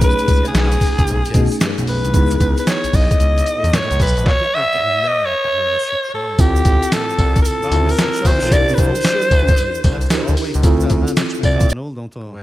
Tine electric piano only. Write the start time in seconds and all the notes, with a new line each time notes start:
0.01 A3 C#4 D#4 G#4
1.34 A3 C#4 D#4 G#4
2.14 B3 D#4 E4 G#4
6.38 C4 E4 F4 A4
7.72 C4 E4 F4 A5
8.50 D4 D#4 G4 A#4
8.57 E4
10.11 D4 E4 G4 A#4
10.63 C4 E4 F4 A4